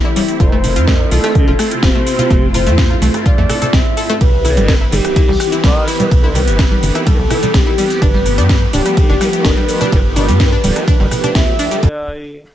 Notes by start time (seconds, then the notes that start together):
Already playing: A3 C4 E4 G4
0.05 E4
0.16 G3, open hi-hat, shaker
0.29 closed hi-hat, shaker
0.40 F1 A3 F4 C5, kick, closed hi-hat, shaker
0.52 A3
0.64 open hi-hat, high conga, low conga, high woodblock, shaker
0.76 F2 F4, closed hi-hat, shaker
0.87 A3, kick, snare, closed hi-hat, shaker
1.00 high woodblock
1.11 C2 F4 A4, open hi-hat, high conga, shaker
1.24 A3, cross-stick, closed hi-hat, shaker
1.35 kick, closed hi-hat, high conga, low conga, shaker
1.48 F1 F4
1.59 A3, cross-stick, open hi-hat, shaker
1.71 closed hi-hat, shaker
1.83 F1 F4 C5, kick, snare, closed hi-hat, shaker
1.95 A3
2.07 open hi-hat, shaker
2.19 F4, closed hi-hat, low conga, shaker
2.30 F1 A3, kick, closed hi-hat, shaker
2.54 F4 C5, open hi-hat, high conga, low conga, high woodblock, shaker
2.67 F2 A3, closed hi-hat, shaker
2.78 kick, snare, closed hi-hat, shaker
2.90 F4, high woodblock
3.01 C2 A3, open hi-hat, high conga, shaker
3.14 cross-stick, closed hi-hat, high woodblock, shaker
3.26 F4 D5, kick, closed hi-hat, high conga, shaker
3.38 F2 A3
3.49 A4, cross-stick, open hi-hat, low conga, shaker
3.62 A4, closed hi-hat, low conga, shaker
3.73 C2 C4 E5, kick, snare, closed hi-hat, shaker
3.97 A4, open hi-hat, shaker
4.09 A3, closed hi-hat, shaker
4.21 C2 E3 G3 B3 G4 B4, kick, closed hi-hat, ride, shaker
4.45 E4, open hi-hat, high conga, low conga, high woodblock, shaker
4.57 G1 G3, closed hi-hat, shaker
4.68 kick, snare, closed hi-hat, ride, shaker
4.81 E4, high woodblock
4.92 G1 G3 G4, open hi-hat, high conga, shaker
5.05 cross-stick, closed hi-hat, shaker
5.16 E4, kick, closed hi-hat, ride, high conga, low conga, shaker
5.28 C2 G3
5.40 cross-stick, open hi-hat, shaker
5.52 E4, closed hi-hat, shaker
5.64 C2 G3 B4, kick, snare, closed hi-hat, ride, shaker
5.88 E4, open hi-hat, shaker
6.00 G3, closed hi-hat, low conga, shaker
6.11 C2, kick, closed hi-hat, ride, shaker
6.24 E4
6.34 G3 B4, open hi-hat, high conga, low conga, high woodblock, shaker
6.47 G1, closed hi-hat, shaker
6.59 E4, kick, snare, closed hi-hat, ride, shaker
6.71 G3, high woodblock
6.83 G1, open hi-hat, high conga, shaker
6.95 E4, cross-stick, closed hi-hat, high woodblock, shaker
7.07 G3 A4, kick, closed hi-hat, ride, high conga, shaker
7.19 C2
7.30 E4, cross-stick, open hi-hat, low conga, shaker
7.43 G3, closed hi-hat, low conga, shaker
7.54 C2 G4, kick, snare, closed hi-hat, ride, shaker
7.67 E4
7.78 G3, open hi-hat, shaker
7.90 closed hi-hat, shaker
8.02 G1 F3 A3 D4 B4, kick, closed hi-hat, ride, shaker
8.14 G3
8.26 open hi-hat, high conga, low conga, high woodblock, shaker
8.38 G2 D4, closed hi-hat, shaker
8.49 G3, kick, snare, closed hi-hat, ride, shaker
8.61 high woodblock
8.73 D1 D4 G4, open hi-hat, high conga, shaker
8.86 G3, cross-stick, closed hi-hat, shaker
8.97 kick, closed hi-hat, ride, high conga, low conga, shaker
9.09 G1 D4
9.21 G3, cross-stick, open hi-hat, shaker
9.33 closed hi-hat, shaker
9.45 G1 D4 B4, kick, snare, closed hi-hat, ride, shaker
9.57 G3
9.69 open hi-hat, shaker
9.81 D4, closed hi-hat, low conga, shaker
9.92 G1 G3, kick, closed hi-hat, ride, shaker
10.16 D4 B4, open hi-hat, high conga, low conga, high woodblock, shaker
10.28 G2 G3, closed hi-hat, shaker
10.40 kick, snare, closed hi-hat, ride, shaker
10.52 D4, high woodblock
10.64 D1 G3, open hi-hat, high conga, shaker
10.76 cross-stick, closed hi-hat, high woodblock, shaker
10.88 D4 B4, kick, closed hi-hat, ride, high conga, shaker
11.00 G1 G3
11.11 cross-stick, open hi-hat, low conga, shaker
11.24 D4, closed hi-hat, low conga, shaker
11.35 D2 G3 E5, kick, snare, closed hi-hat, ride, shaker
11.59 D4, open hi-hat, shaker
11.71 G3, closed hi-hat, shaker
11.83 A1 G3 C4 E4 A4, kick, closed hi-hat, ride, shaker